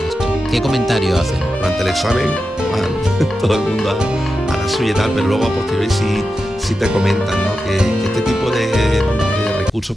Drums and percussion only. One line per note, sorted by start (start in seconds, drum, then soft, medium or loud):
0.20 bodhran medium
0.46 bodhran medium
0.67 bodhran medium
0.80 bodhran soft
0.92 bodhran medium
1.16 bodhran medium
1.41 bodhran medium
1.63 bodhran medium
1.76 bodhran soft
1.88 bodhran medium
2.10 bodhran medium
2.37 bodhran medium
2.59 bodhran medium
2.71 bodhran soft
2.84 bodhran medium
3.05 bodhran medium
3.31 bodhran medium
3.54 bodhran medium
3.66 bodhran soft
3.79 bodhran medium
4.01 bodhran medium
4.26 bodhran medium
4.48 bodhran medium
4.62 bodhran soft
4.74 bodhran medium
4.96 bodhran medium
5.21 bodhran medium
5.43 bodhran medium
5.69 bodhran medium
5.90 bodhran medium
6.16 bodhran medium
6.38 bodhran medium
6.51 bodhran soft
6.63 bodhran medium
6.85 bodhran loud
7.10 bodhran medium
7.33 bodhran medium
7.58 bodhran medium
7.80 bodhran medium
8.06 bodhran medium
8.27 bodhran medium
8.53 bodhran medium
8.75 bodhran medium
9.00 bodhran medium
9.21 bodhran medium
9.47 bodhran medium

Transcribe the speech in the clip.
esto? ¿Qué comentario hacen? Durante el examen van todo el mundo a, la suya y tal, pero luego a posteriori sí, sí te comentan, ¿no? Que, que este tipo de, de recursos